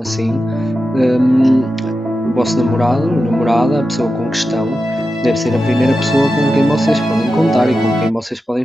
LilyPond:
<<
  \new Staff \with { instrumentName = "Violin section" } { \time 3/4 \key a \major \tempo 4 = 68 r2. | r2 e''4 | a''4. gis''8 fis''4 | }
  \new Staff \with { instrumentName = "Violin section" } { \time 3/4 \key a \major r2. | r2. | <cis' cis''>8 <e' e''>8 <cis' cis''>8 <e' e''>8 <cis' cis''>8 <e' e''>8 | }
  \new Staff \with { instrumentName = "Grand piano" } { \time 3/4 \key a \major a,16 e'16 d'16 e'16 e16 cis'16 e'16 cis'16 e16 e'16 e16 e'16 | a,16 cis'16 b16 e'16 e16 cis'16 e'16 cis'16 e16 e'16 e16 e'16 | a,8 cis'8 gis8 e''8 gis'8 e'8 | }
  \new Staff \with { instrumentName = "Harp" } { \time 3/4 \key a \major a,16 e16 cis'16 gis16 e''16 cis''16 e''16 cis''16 e''16 e'16 cis'16 e16 | a,16 cis'16 e8 e''16 cis''16 e''16 cis''16 e''8 cis'16 e16 | \tuplet 3/2 { a,8 e8 cis'8~ cis'8 e''8 cis''8 e''8 cis'8 e8 } | }
  \new Staff \with { instrumentName = "Viola section" } { \time 3/4 \key a \major r2. | r2. | <a e'>8 <gis cis'>8 <a e'>8 <gis cis'>8 <a e'>8 <gis cis'>8 | }
  \new Staff \with { instrumentName = "Cello section" } { \clef bass \time 3/4 \key a \major a,2.~ | a,2. | a,2. | }
>>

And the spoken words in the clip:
assim, um, o vosso namorado, namorada, a pessoa com questão, deve ser a primeira pessoa com quem vocês podem contar e com quem vocês podem